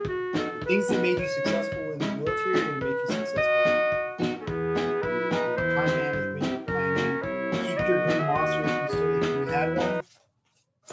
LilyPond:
<<
  \new Staff \with { instrumentName = "Clarinet" } { \time 2/4 \key e \major \tempo 4 = 108 fis'8 a'8 b'8 b'8 | cis''4. r8 | a'4 b'8 cis''8 | dis''4. r16. a'32 |
gis'4 b'8 b'8 | c''4. r8 | ais'4 cis''8. cis''16 | dis''8. e''16 dis''8 dis''8 |
gis'4 b'8 b'8 | }
  \new Staff \with { instrumentName = "Trumpet" } { \time 2/4 \key e \major r2 | r2 | r2 | fis'4. r16. cis'32 |
b4 e'8 dis'8 | e'4. r8 | cis'4 e'8. e'16 | fis'8. gis'16 fis'8 fis'8 |
b4 e'8 dis'8 | }
  \new Staff \with { instrumentName = "Steel-string acoustic guitar" } { \time 2/4 \key e \major r8 <b dis' fis'>8 r8 <b dis' fis'>8 | r8 <gis cis' e'>8 r8 <gis cis' e'>8 | r8 <a cis' fis'>8 r8 <a cis' fis'>8 | r8 <b dis' fis'>8 r8 <b dis' fis'>8 |
r8 <b e' gis'>8 r8 <b e' gis'>8 | r8 <c' e' g'>8 r8 <c' e' g'>8 | r8 <ais cis' fis'>8 r8 <ais cis' fis'>8 | r8 <b dis' fis'>8 r8 <b dis' fis'>8 |
r8 <b e' gis'>8 r8 <b e' gis'>8 | }
  \new Staff \with { instrumentName = "Tuba" } { \clef bass \time 2/4 \key e \major r2 | r2 | r2 | r2 |
e,4 b,,4 | e,4 g,4 | fis,4 c,4 | b,,4 dis,4 |
e,4 e,4 | }
  \new DrumStaff \with { instrumentName = "Drums" } \drummode { \time 2/4 bd8 sn8 bd8 sn8 | bd8 sn8 bd8 sn8 | bd8 sn8 bd8 sn8 | bd8 sn8 bd8 sn8 |
bd8 sn8 bd8 sn8 | bd8 sn8 bd8 sn8 | bd8 sn8 bd8 sn8 | bd8 sn8 bd8 sn8 |
bd8 sn8 bd8 sn8 | }
>>